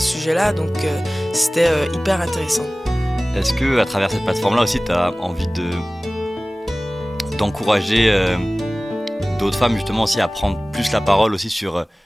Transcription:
Already playing: B2 F#3 A4
0.14 D#4
0.44 F#2 F#3
0.74 D#4 F#4
1.04 F#3 A4
1.34 D#4
1.65 E2 E3 B4
1.94 B3
2.25 E3 A4
2.54 B3 G#4
2.85 B1 E3 F#4
3.16 B3 E4
3.42 C#5
3.49 E3 B4
3.79 B3
4.11 A1 A3 A4
4.42 E4 B4
4.74 A3
5.07 E4
5.38 E2 A3
5.71 E4 G4
6.03 A3 A4
6.37 E4
6.67 D2 D3 B4
7.00 A3
7.32 D3 A4
7.56 A4
7.63 A3 G4
7.96 A1 D3 F#4
8.27 A3 E4
8.59 D3 D4
8.90 A3
9.20 G1 G3 F#4
9.52 D4 G4
9.84 G3
10.14 D4
10.42 D2 G3
10.74 D4 F#4
11.06 G3 A4

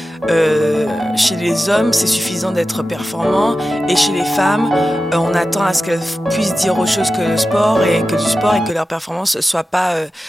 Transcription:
0.22 A1 A2 E4 A4 C#5
0.49 A2
0.61 D5
0.74 A2 E5
0.87 G#5
1.00 A2 F#5
1.24 A2 E5
1.49 A2 D5
1.75 A1 A2 E4 A4 C#5
2.01 A2
2.25 A2
2.50 A2
2.74 A2
2.99 A2
3.22 D2 D3 F#4 A4 D5
3.48 D3
3.60 F#5
3.71 D3 E5
3.83 F#5
3.95 D3 G#5
4.20 D3 F#5
4.33 G#5
4.46 D3 A5
4.58 G#5
4.71 E2 E3 A4 C#5 F#5
4.98 E3
5.23 E3 A4 C#5 E5
5.50 E3
5.75 E3
6.01 E3
6.26 A1 A2 C#5
6.38 D5
6.50 A2 E5
6.63 F#5
6.75 A2 G#5
6.88 E5
7.00 A2 F#5
7.25 A2 E5
7.38 C#5
7.51 A2 D5
7.75 A1 A2 E4 A4 C#5
8.02 A2
8.13 D5
8.25 A2 E5
8.37 F#5
8.50 A2 G#5

